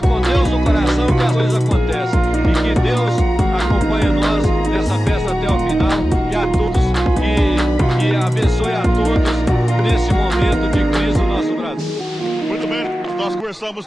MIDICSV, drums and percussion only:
0, 0, Header, 1, 2, 480
1, 0, Start_track
1, 0, Key_signature, -6, "minor"
1, 0, Tempo, 419580
1, 38, Time_signature, 4, 2, 24, 8
1, 15334, End_track
2, 0, Start_track
2, 0, Title_t, "Drums"
2, 37, Note_on_c, 9, 42, 88
2, 38, Note_on_c, 9, 36, 115
2, 151, Note_off_c, 9, 42, 0
2, 152, Note_off_c, 9, 36, 0
2, 278, Note_on_c, 9, 39, 108
2, 282, Note_on_c, 9, 42, 73
2, 392, Note_off_c, 9, 39, 0
2, 397, Note_off_c, 9, 42, 0
2, 397, Note_on_c, 9, 36, 104
2, 512, Note_off_c, 9, 36, 0
2, 518, Note_on_c, 9, 42, 73
2, 633, Note_off_c, 9, 42, 0
2, 756, Note_on_c, 9, 42, 75
2, 758, Note_on_c, 9, 36, 99
2, 870, Note_off_c, 9, 42, 0
2, 872, Note_off_c, 9, 36, 0
2, 997, Note_on_c, 9, 42, 83
2, 998, Note_on_c, 9, 39, 122
2, 1111, Note_off_c, 9, 42, 0
2, 1112, Note_off_c, 9, 39, 0
2, 1237, Note_on_c, 9, 42, 87
2, 1238, Note_on_c, 9, 36, 102
2, 1351, Note_off_c, 9, 42, 0
2, 1352, Note_off_c, 9, 36, 0
2, 1359, Note_on_c, 9, 39, 71
2, 1474, Note_off_c, 9, 39, 0
2, 1474, Note_on_c, 9, 42, 78
2, 1588, Note_off_c, 9, 42, 0
2, 1598, Note_on_c, 9, 37, 92
2, 1712, Note_off_c, 9, 37, 0
2, 1717, Note_on_c, 9, 42, 77
2, 1717, Note_on_c, 9, 46, 86
2, 1777, Note_off_c, 9, 42, 0
2, 1777, Note_on_c, 9, 42, 65
2, 1832, Note_off_c, 9, 46, 0
2, 1837, Note_off_c, 9, 42, 0
2, 1837, Note_on_c, 9, 42, 56
2, 1897, Note_off_c, 9, 42, 0
2, 1897, Note_on_c, 9, 42, 46
2, 1956, Note_off_c, 9, 42, 0
2, 1956, Note_on_c, 9, 42, 84
2, 1957, Note_on_c, 9, 36, 109
2, 2071, Note_off_c, 9, 42, 0
2, 2072, Note_off_c, 9, 36, 0
2, 2201, Note_on_c, 9, 42, 73
2, 2316, Note_off_c, 9, 42, 0
2, 2437, Note_on_c, 9, 42, 76
2, 2438, Note_on_c, 9, 36, 95
2, 2552, Note_off_c, 9, 36, 0
2, 2552, Note_off_c, 9, 42, 0
2, 2557, Note_on_c, 9, 42, 43
2, 2672, Note_off_c, 9, 42, 0
2, 2675, Note_on_c, 9, 42, 80
2, 2789, Note_off_c, 9, 42, 0
2, 2798, Note_on_c, 9, 36, 96
2, 2912, Note_off_c, 9, 36, 0
2, 2917, Note_on_c, 9, 42, 81
2, 2918, Note_on_c, 9, 39, 122
2, 3032, Note_off_c, 9, 39, 0
2, 3032, Note_off_c, 9, 42, 0
2, 3157, Note_on_c, 9, 42, 82
2, 3158, Note_on_c, 9, 36, 102
2, 3271, Note_off_c, 9, 42, 0
2, 3272, Note_off_c, 9, 36, 0
2, 3394, Note_on_c, 9, 42, 73
2, 3509, Note_off_c, 9, 42, 0
2, 3518, Note_on_c, 9, 37, 92
2, 3632, Note_off_c, 9, 37, 0
2, 3638, Note_on_c, 9, 36, 100
2, 3638, Note_on_c, 9, 42, 81
2, 3752, Note_off_c, 9, 42, 0
2, 3753, Note_off_c, 9, 36, 0
2, 3877, Note_on_c, 9, 42, 87
2, 3878, Note_on_c, 9, 36, 114
2, 3991, Note_off_c, 9, 42, 0
2, 3992, Note_off_c, 9, 36, 0
2, 4117, Note_on_c, 9, 39, 107
2, 4122, Note_on_c, 9, 42, 74
2, 4231, Note_off_c, 9, 39, 0
2, 4236, Note_off_c, 9, 42, 0
2, 4237, Note_on_c, 9, 36, 100
2, 4352, Note_off_c, 9, 36, 0
2, 4357, Note_on_c, 9, 42, 72
2, 4472, Note_off_c, 9, 42, 0
2, 4595, Note_on_c, 9, 42, 73
2, 4597, Note_on_c, 9, 37, 71
2, 4598, Note_on_c, 9, 36, 98
2, 4709, Note_off_c, 9, 42, 0
2, 4711, Note_off_c, 9, 37, 0
2, 4712, Note_off_c, 9, 36, 0
2, 4837, Note_on_c, 9, 42, 83
2, 4838, Note_on_c, 9, 39, 122
2, 4951, Note_off_c, 9, 42, 0
2, 4952, Note_off_c, 9, 39, 0
2, 5076, Note_on_c, 9, 42, 86
2, 5078, Note_on_c, 9, 36, 103
2, 5190, Note_off_c, 9, 42, 0
2, 5193, Note_off_c, 9, 36, 0
2, 5314, Note_on_c, 9, 42, 78
2, 5429, Note_off_c, 9, 42, 0
2, 5438, Note_on_c, 9, 37, 92
2, 5552, Note_off_c, 9, 37, 0
2, 5557, Note_on_c, 9, 46, 81
2, 5672, Note_off_c, 9, 46, 0
2, 5796, Note_on_c, 9, 42, 87
2, 5798, Note_on_c, 9, 36, 111
2, 5911, Note_off_c, 9, 42, 0
2, 5912, Note_off_c, 9, 36, 0
2, 6042, Note_on_c, 9, 42, 73
2, 6156, Note_off_c, 9, 42, 0
2, 6278, Note_on_c, 9, 42, 78
2, 6279, Note_on_c, 9, 36, 95
2, 6392, Note_off_c, 9, 42, 0
2, 6393, Note_off_c, 9, 36, 0
2, 6398, Note_on_c, 9, 42, 43
2, 6512, Note_off_c, 9, 42, 0
2, 6515, Note_on_c, 9, 42, 80
2, 6629, Note_off_c, 9, 42, 0
2, 6638, Note_on_c, 9, 36, 94
2, 6752, Note_off_c, 9, 36, 0
2, 6756, Note_on_c, 9, 39, 122
2, 6756, Note_on_c, 9, 42, 85
2, 6870, Note_off_c, 9, 42, 0
2, 6871, Note_off_c, 9, 39, 0
2, 6995, Note_on_c, 9, 42, 80
2, 6998, Note_on_c, 9, 36, 97
2, 7110, Note_off_c, 9, 42, 0
2, 7112, Note_off_c, 9, 36, 0
2, 7234, Note_on_c, 9, 42, 71
2, 7348, Note_off_c, 9, 42, 0
2, 7358, Note_on_c, 9, 37, 94
2, 7473, Note_off_c, 9, 37, 0
2, 7477, Note_on_c, 9, 42, 82
2, 7479, Note_on_c, 9, 36, 97
2, 7592, Note_off_c, 9, 42, 0
2, 7593, Note_off_c, 9, 36, 0
2, 7716, Note_on_c, 9, 42, 82
2, 7718, Note_on_c, 9, 36, 110
2, 7831, Note_off_c, 9, 42, 0
2, 7832, Note_off_c, 9, 36, 0
2, 7957, Note_on_c, 9, 39, 105
2, 7961, Note_on_c, 9, 42, 72
2, 8071, Note_off_c, 9, 39, 0
2, 8076, Note_off_c, 9, 42, 0
2, 8078, Note_on_c, 9, 36, 106
2, 8192, Note_off_c, 9, 36, 0
2, 8197, Note_on_c, 9, 42, 73
2, 8312, Note_off_c, 9, 42, 0
2, 8434, Note_on_c, 9, 42, 77
2, 8438, Note_on_c, 9, 36, 99
2, 8549, Note_off_c, 9, 42, 0
2, 8552, Note_off_c, 9, 36, 0
2, 8677, Note_on_c, 9, 39, 123
2, 8677, Note_on_c, 9, 42, 83
2, 8791, Note_off_c, 9, 42, 0
2, 8792, Note_off_c, 9, 39, 0
2, 8916, Note_on_c, 9, 42, 89
2, 8918, Note_on_c, 9, 36, 101
2, 9031, Note_off_c, 9, 42, 0
2, 9033, Note_off_c, 9, 36, 0
2, 9038, Note_on_c, 9, 39, 70
2, 9152, Note_off_c, 9, 39, 0
2, 9154, Note_on_c, 9, 42, 75
2, 9268, Note_off_c, 9, 42, 0
2, 9278, Note_on_c, 9, 37, 92
2, 9392, Note_off_c, 9, 37, 0
2, 9397, Note_on_c, 9, 46, 84
2, 9398, Note_on_c, 9, 42, 75
2, 9458, Note_off_c, 9, 42, 0
2, 9458, Note_on_c, 9, 42, 66
2, 9512, Note_off_c, 9, 46, 0
2, 9518, Note_off_c, 9, 42, 0
2, 9518, Note_on_c, 9, 42, 55
2, 9578, Note_off_c, 9, 42, 0
2, 9578, Note_on_c, 9, 42, 45
2, 9636, Note_off_c, 9, 42, 0
2, 9636, Note_on_c, 9, 42, 85
2, 9638, Note_on_c, 9, 36, 109
2, 9751, Note_off_c, 9, 42, 0
2, 9752, Note_off_c, 9, 36, 0
2, 9882, Note_on_c, 9, 42, 73
2, 9996, Note_off_c, 9, 42, 0
2, 10118, Note_on_c, 9, 42, 74
2, 10119, Note_on_c, 9, 36, 91
2, 10232, Note_off_c, 9, 42, 0
2, 10233, Note_off_c, 9, 36, 0
2, 10238, Note_on_c, 9, 42, 44
2, 10353, Note_off_c, 9, 42, 0
2, 10356, Note_on_c, 9, 42, 81
2, 10470, Note_off_c, 9, 42, 0
2, 10479, Note_on_c, 9, 36, 96
2, 10593, Note_off_c, 9, 36, 0
2, 10598, Note_on_c, 9, 39, 121
2, 10598, Note_on_c, 9, 42, 86
2, 10712, Note_off_c, 9, 42, 0
2, 10713, Note_off_c, 9, 39, 0
2, 10837, Note_on_c, 9, 42, 82
2, 10839, Note_on_c, 9, 36, 100
2, 10952, Note_off_c, 9, 42, 0
2, 10953, Note_off_c, 9, 36, 0
2, 11075, Note_on_c, 9, 42, 74
2, 11189, Note_off_c, 9, 42, 0
2, 11199, Note_on_c, 9, 37, 96
2, 11313, Note_off_c, 9, 37, 0
2, 11318, Note_on_c, 9, 42, 82
2, 11319, Note_on_c, 9, 36, 97
2, 11433, Note_off_c, 9, 36, 0
2, 11433, Note_off_c, 9, 42, 0
2, 11557, Note_on_c, 9, 42, 86
2, 11558, Note_on_c, 9, 36, 111
2, 11672, Note_off_c, 9, 42, 0
2, 11673, Note_off_c, 9, 36, 0
2, 11798, Note_on_c, 9, 39, 104
2, 11802, Note_on_c, 9, 42, 72
2, 11912, Note_off_c, 9, 39, 0
2, 11917, Note_off_c, 9, 42, 0
2, 11918, Note_on_c, 9, 36, 99
2, 12032, Note_off_c, 9, 36, 0
2, 12038, Note_on_c, 9, 42, 73
2, 12153, Note_off_c, 9, 42, 0
2, 12276, Note_on_c, 9, 42, 77
2, 12278, Note_on_c, 9, 36, 96
2, 12278, Note_on_c, 9, 37, 70
2, 12390, Note_off_c, 9, 42, 0
2, 12392, Note_off_c, 9, 37, 0
2, 12393, Note_off_c, 9, 36, 0
2, 12518, Note_on_c, 9, 42, 86
2, 12519, Note_on_c, 9, 39, 126
2, 12632, Note_off_c, 9, 42, 0
2, 12633, Note_off_c, 9, 39, 0
2, 12757, Note_on_c, 9, 42, 86
2, 12758, Note_on_c, 9, 36, 100
2, 12871, Note_off_c, 9, 42, 0
2, 12873, Note_off_c, 9, 36, 0
2, 15334, End_track
0, 0, End_of_file